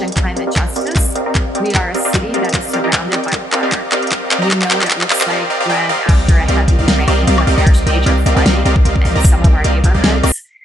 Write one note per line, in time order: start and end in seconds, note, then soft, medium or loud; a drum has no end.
0.00 0.15 C4 medium
0.00 0.15 G4 medium
0.00 0.14 A#4 medium
0.00 0.15 D5 medium
0.00 0.15 D#5 medium
0.00 0.14 G5 medium
0.08 closed hi-hat soft
0.12 closed hi-hat medium
0.17 0.26 C4 medium
0.17 0.26 G4 medium
0.17 0.26 A#4 medium
0.17 0.26 D5 medium
0.17 0.26 D#5 medium
0.17 0.26 F5 medium
0.17 kick medium
0.17 clap soft
0.17 closed hi-hat medium
0.36 0.45 C4 medium
0.36 0.45 G4 medium
0.36 0.45 A#4 medium
0.36 0.45 D5 medium
0.36 0.45 D#5 medium
0.36 0.44 F5 medium
0.36 closed hi-hat medium
0.47 0.55 C4 medium
0.47 0.55 G4 medium
0.47 0.55 A#4 medium
0.47 0.55 D5 medium
0.47 0.55 D#5 medium
0.47 0.55 F5 medium
0.56 0.74 C4 medium
0.56 0.74 G4 medium
0.56 0.74 A#4 medium
0.56 0.74 D5 medium
0.56 0.74 D#5 medium
0.56 0.74 F5 medium
0.56 kick medium
0.56 clap medium
0.56 closed hi-hat medium
0.76 0.94 C4 medium
0.76 0.94 G4 medium
0.76 0.94 A#4 medium
0.76 0.94 D5 medium
0.76 0.94 D#5 medium
0.76 0.94 F5 loud
0.76 closed hi-hat medium
0.87 closed hi-hat soft
0.91 closed hi-hat medium
0.96 1.13 C4 medium
0.96 1.13 G4 medium
0.96 1.13 A#4 medium
0.96 1.13 D5 medium
0.96 1.13 D#5 medium
0.96 1.13 F5 loud
0.96 kick medium
0.96 clap medium
0.96 closed hi-hat medium
1.15 1.24 C4 medium
1.15 1.25 G4 medium
1.15 1.24 A#4 medium
1.15 1.24 D5 medium
1.15 1.24 D#5 medium
1.15 1.24 F5 medium
1.15 closed hi-hat medium
1.26 1.33 C4 medium
1.26 1.33 G4 medium
1.26 1.33 A#4 medium
1.26 1.33 D5 medium
1.26 1.33 D#5 medium
1.26 1.33 A#5 medium
1.35 1.53 C4 medium
1.35 1.53 G4 medium
1.35 1.53 A#4 medium
1.35 1.53 D#5 medium
1.35 1.53 F5 medium
1.35 kick medium
1.35 clap medium
1.35 closed hi-hat medium
1.55 1.73 C4 medium
1.55 1.73 G4 medium
1.55 1.73 A#4 medium
1.55 1.73 D5 medium
1.55 1.73 D#5 medium
1.55 1.73 G5 medium
1.55 closed hi-hat medium
1.66 closed hi-hat soft
1.70 closed hi-hat medium
1.74 1.84 C4 medium
1.74 1.84 G4 medium
1.74 1.84 A#4 medium
1.74 1.84 D5 medium
1.74 1.84 D#5 medium
1.74 1.84 F5 medium
1.74 kick medium
1.74 clap medium
1.74 closed hi-hat medium
1.94 2.02 C4 medium
1.94 2.02 G4 medium
1.94 2.02 A#4 medium
1.94 2.02 D5 medium
1.94 2.02 D#5 medium
1.94 2.02 F5 medium
1.94 closed hi-hat medium
2.05 2.13 C4 medium
2.05 2.13 G4 medium
2.05 2.13 A#4 medium
2.05 2.13 D5 medium
2.05 2.13 D#5 medium
2.05 2.13 F5 loud
2.14 2.32 C4 medium
2.14 2.32 G4 medium
2.14 2.32 A#4 medium
2.14 2.32 D#5 medium
2.14 kick loud
2.14 clap medium
2.14 closed hi-hat medium
2.34 2.51 C4 medium
2.34 2.51 G4 medium
2.34 2.51 A#4 medium
2.34 2.51 D5 medium
2.34 2.52 D#5 medium
2.34 2.51 F5 loud
2.34 closed hi-hat medium
2.45 closed hi-hat soft
2.49 closed hi-hat medium
2.53 2.71 C4 loud
2.53 2.71 G4 medium
2.53 2.71 A#4 medium
2.53 2.71 D5 medium
2.53 2.71 D#5 medium
2.53 2.71 F5 loud
2.53 kick medium
2.53 clap medium
2.53 closed hi-hat medium
2.73 2.82 C4 medium
2.73 2.82 G4 medium
2.73 2.82 A#4 medium
2.73 2.82 D5 medium
2.73 2.82 D#5 medium
2.73 2.82 F5 medium
2.73 closed hi-hat medium
2.84 2.91 C4 medium
2.84 2.91 G4 medium
2.84 2.91 A#4 medium
2.84 2.91 D5 medium
2.84 2.91 D#5 medium
2.84 2.91 A#5 medium
2.93 3.11 C4 medium
2.93 3.11 G4 medium
2.93 kick medium
2.93 clap medium
2.93 closed hi-hat medium
3.13 3.30 C4 medium
3.13 3.30 G4 medium
3.13 3.30 A#4 medium
3.13 3.30 D5 medium
3.13 3.30 D#5 medium
3.13 3.30 G5 medium
3.13 clap medium
3.13 closed hi-hat medium
3.24 closed hi-hat soft
3.28 closed hi-hat medium
3.32 3.42 C4 medium
3.32 3.42 G4 medium
3.32 3.42 A#4 medium
3.32 3.42 D5 medium
3.32 3.42 D#5 medium
3.32 3.42 F5 medium
3.32 kick medium
3.32 clap medium
3.32 closed hi-hat medium
3.52 3.60 C4 medium
3.52 3.60 G4 medium
3.52 3.60 A#4 medium
3.52 3.60 D5 medium
3.52 3.60 D#5 medium
3.52 3.60 F5 medium
3.52 clap medium
3.52 closed hi-hat medium
3.63 3.71 C4 medium
3.63 3.71 G4 medium
3.63 3.71 A#4 medium
3.63 3.71 D5 medium
3.63 3.71 D#5 medium
3.63 3.71 F5 loud
3.72 3.90 G4 medium
3.72 3.90 D5 medium
3.72 kick loud
3.72 clap medium
3.72 closed hi-hat medium
3.92 4.09 C4 loud
3.92 4.09 G4 medium
3.92 4.09 A#4 medium
3.92 4.09 D5 medium
3.92 4.09 D#5 medium
3.92 4.09 F5 loud
3.92 clap medium
3.92 closed hi-hat medium
4.02 closed hi-hat soft
4.07 closed hi-hat medium
4.11 4.29 C4 loud
4.11 4.29 G4 medium
4.11 4.29 A#4 medium
4.11 4.29 D5 medium
4.11 4.29 D#5 medium
4.11 4.29 F5 loud
4.11 kick loud
4.11 clap medium
4.11 closed hi-hat medium
4.31 4.40 C4 medium
4.31 4.40 G4 medium
4.31 4.40 A#4 medium
4.31 4.40 D5 medium
4.31 4.40 D#5 medium
4.31 4.40 F5 medium
4.31 clap medium
4.31 closed hi-hat medium
4.42 4.49 C4 medium
4.42 4.49 G4 medium
4.42 4.49 A#4 medium
4.42 4.49 D5 medium
4.42 4.49 D#5 medium
4.42 4.49 A#5 loud
4.51 4.69 C4 medium
4.51 4.69 G4 medium
4.51 4.69 D5 medium
4.51 4.69 F5 loud
4.51 kick loud
4.51 clap medium
4.51 closed hi-hat medium
4.62 clap medium
4.71 4.88 C4 medium
4.71 4.88 G4 medium
4.71 4.88 A#4 medium
4.71 4.88 D5 medium
4.71 4.88 D#5 medium
4.71 4.88 G5 medium
4.71 clap medium
4.71 closed hi-hat medium
4.82 clap medium
4.82 closed hi-hat soft
4.86 closed hi-hat medium
4.90 5.00 C4 medium
4.90 5.00 G4 medium
4.90 5.00 A#4 medium
4.90 5.00 D5 medium
4.90 5.00 D#5 medium
4.90 5.00 F5 medium
4.90 kick medium
4.90 clap loud
4.90 closed hi-hat medium
5.01 clap medium
5.10 5.18 C4 medium
5.10 5.18 G4 medium
5.10 5.18 A#4 medium
5.10 5.18 D5 medium
5.10 5.18 D#5 medium
5.10 5.18 F5 medium
5.10 clap loud
5.10 closed hi-hat medium
5.21 5.29 C4 medium
5.21 5.29 G4 medium
5.21 5.29 A#4 medium
5.21 5.29 D5 medium
5.21 5.29 D#5 medium
5.21 5.29 F5 loud
5.21 clap medium
5.30 5.48 C4 medium
5.30 5.48 G4 medium
5.30 5.48 A#4 medium
5.30 5.48 D5 medium
5.30 5.48 D#5 medium
5.30 5.48 F5 loud
5.50 5.58 C4 medium
5.50 5.58 G4 medium
5.50 5.58 A#4 medium
5.50 5.58 D5 medium
5.50 5.58 D#5 medium
5.50 5.58 F5 medium
5.60 5.67 C4 medium
5.60 5.67 G4 medium
5.60 5.67 A#4 medium
5.60 5.67 D5 medium
5.60 5.67 D#5 medium
5.60 5.67 F5 loud
5.70 5.87 C4 loud
5.70 5.87 G4 loud
5.70 5.87 A#4 medium
5.70 5.87 D5 medium
5.70 5.87 D#5 loud
5.70 5.87 G5 loud
5.89 6.07 C4 medium
5.89 6.07 G4 medium
5.89 6.07 A#4 medium
5.89 6.07 D5 medium
5.89 6.07 D#5 medium
5.89 6.07 F5 loud
6.09 6.27 C2 loud
6.09 6.26 C4 medium
6.09 6.26 G4 medium
6.09 6.27 A#4 medium
6.09 6.27 D5 medium
6.09 6.27 D#5 medium
6.09 6.26 F5 loud
6.09 kick loud
6.09 closed hi-hat medium
6.09 crash loud
6.28 6.46 C2 loud
6.28 6.46 C4 medium
6.28 6.46 G4 medium
6.28 6.46 A#4 medium
6.28 6.46 D5 medium
6.28 6.46 D#5 medium
6.28 6.46 G5 medium
6.28 kick loud
6.28 closed hi-hat medium
6.48 6.66 C2 medium
6.48 6.58 C4 medium
6.48 6.58 G4 medium
6.48 6.58 A#4 medium
6.48 6.58 D5 medium
6.48 6.58 D#5 medium
6.48 6.58 F5 medium
6.48 closed hi-hat medium
6.68 6.76 C2 loud
6.68 6.76 C4 medium
6.68 6.76 G4 medium
6.68 6.76 A#4 medium
6.68 6.76 D5 medium
6.68 6.76 D#5 medium
6.68 6.76 F5 medium
6.68 kick medium
6.68 closed hi-hat medium
6.79 6.86 C2 loud
6.79 6.87 C4 medium
6.79 6.87 G4 medium
6.79 6.87 A#4 medium
6.79 6.87 D5 medium
6.79 6.87 D#5 medium
6.79 6.87 F5 loud
6.88 7.06 C2 loud
6.88 7.05 C4 medium
6.88 7.05 G4 medium
6.88 7.05 A#4 medium
6.88 7.05 D5 medium
6.88 7.05 D#5 medium
6.88 7.05 F5 medium
6.88 snare loud
6.88 closed hi-hat medium
7.08 7.25 C2 loud
7.08 7.25 C4 loud
7.08 7.25 G4 medium
7.08 7.25 A#4 medium
7.08 7.25 D5 medium
7.08 7.25 D#5 medium
7.08 7.25 F5 loud
7.08 closed hi-hat medium
7.08 high woodblock medium
7.27 7.45 C2 medium
7.27 7.45 C4 loud
7.27 7.45 G4 medium
7.27 7.45 A#4 medium
7.27 7.45 D5 medium
7.27 7.45 D#5 medium
7.27 7.45 F5 loud
7.27 closed hi-hat medium
7.38 high woodblock medium
7.47 7.55 C2 medium
7.47 7.56 C4 medium
7.47 7.56 G4 medium
7.47 7.56 A#4 medium
7.47 7.56 D5 medium
7.47 7.56 D#5 medium
7.47 7.56 F5 medium
7.47 open hi-hat medium
7.58 7.65 C2 loud
7.58 7.65 C4 medium
7.58 7.65 G4 medium
7.58 7.65 A#4 medium
7.58 7.65 D5 medium
7.58 7.65 D#5 medium
7.58 7.65 A#5 medium
7.67 7.85 C2 loud
7.67 7.84 C4 medium
7.67 7.84 F5 medium
7.67 kick loud
7.67 closed hi-hat medium
7.86 8.04 C2 loud
7.86 8.04 C4 medium
7.86 8.04 G4 medium
7.86 8.04 A#4 medium
7.86 8.04 D5 medium
7.86 8.04 D#5 medium
7.86 8.04 G5 medium
7.86 closed hi-hat medium
8.06 8.24 C2 loud
8.06 8.16 C4 medium
8.06 8.16 G4 medium
8.06 8.16 A#4 medium
8.06 8.16 D5 medium
8.06 8.16 D#5 medium
8.06 8.16 F5 medium
8.06 closed hi-hat medium
8.26 8.34 C2 loud
8.26 8.34 C4 medium
8.26 8.34 G4 medium
8.26 8.34 A#4 medium
8.26 8.34 D5 medium
8.26 8.34 D#5 medium
8.26 8.34 F5 medium
8.26 closed hi-hat medium
8.36 8.44 C2 loud
8.36 8.44 C4 medium
8.36 8.44 G4 medium
8.36 8.44 A#4 medium
8.36 8.44 D5 medium
8.36 8.44 D#5 medium
8.36 8.44 F5 loud
8.46 8.64 C2 loud
8.46 8.63 C4 medium
8.46 8.63 G4 medium
8.46 8.63 A#4 medium
8.46 8.63 D5 medium
8.46 8.63 D#5 medium
8.46 8.63 F5 loud
8.46 snare loud
8.46 closed hi-hat medium
8.65 8.83 C2 loud
8.65 8.83 C4 medium
8.65 8.83 G4 medium
8.65 8.83 A#4 medium
8.65 8.83 D5 medium
8.65 8.83 D#5 medium
8.65 8.83 F5 loud
8.65 closed hi-hat medium
8.76 kick loud
8.85 9.03 C2 medium
8.85 9.03 C4 loud
8.85 9.03 G4 medium
8.85 9.03 A#4 medium
8.85 9.03 D5 medium
8.85 9.03 D#5 medium
8.85 9.03 F5 loud
8.85 closed hi-hat medium
8.96 kick medium
9.05 9.13 C2 loud
9.05 9.14 C4 medium
9.05 9.14 G4 medium
9.05 9.14 A#4 medium
9.05 9.14 D5 medium
9.05 9.14 D#5 medium
9.05 9.14 F5 medium
9.05 open hi-hat medium
9.15 9.23 C2 loud
9.15 9.22 C4 medium
9.15 9.22 G4 medium
9.15 9.22 A#4 medium
9.15 9.22 D5 medium
9.15 9.22 D#5 medium
9.15 9.22 A#5 medium
9.25 9.43 C2 loud
9.25 9.42 G4 medium
9.25 9.42 F5 medium
9.25 kick loud
9.25 closed hi-hat medium
9.44 9.62 C2 loud
9.44 9.62 C4 medium
9.44 9.62 G4 medium
9.44 9.62 A#4 medium
9.44 9.62 D5 medium
9.44 9.62 D#5 medium
9.44 9.62 G5 medium
9.44 kick loud
9.44 closed hi-hat medium
9.64 9.82 C2 loud
9.64 9.74 C4 medium
9.64 9.74 G4 medium
9.64 9.74 A#4 medium
9.64 9.74 D5 medium
9.64 9.74 D#5 medium
9.64 9.74 F5 medium
9.64 closed hi-hat medium
9.84 9.92 C2 loud
9.84 9.92 C4 medium
9.84 9.92 G4 medium
9.84 9.92 A#4 medium
9.84 9.92 D5 medium
9.84 9.92 D#5 medium
9.84 9.92 F5 medium
9.84 kick medium
9.84 closed hi-hat medium
9.94 10.02 C2 loud
9.94 10.02 C4 medium
9.94 10.02 G4 medium
9.94 10.02 A#4 medium
9.94 10.02 D5 medium
9.94 10.02 D#5 medium
9.94 10.02 F5 medium
10.04 10.22 C2 loud
10.04 10.21 C4 medium
10.04 10.21 G4 medium
10.04 10.21 A#4 medium
10.04 10.21 D5 medium
10.04 10.21 D#5 medium
10.04 10.21 F5 medium
10.04 snare loud
10.04 closed hi-hat medium
10.23 10.32 C2 loud
10.23 10.32 C4 medium
10.23 10.32 G4 medium
10.23 10.32 A#4 medium
10.23 10.32 D5 medium
10.23 10.32 D#5 medium
10.23 10.32 F5 loud
10.23 closed hi-hat medium
10.23 high woodblock medium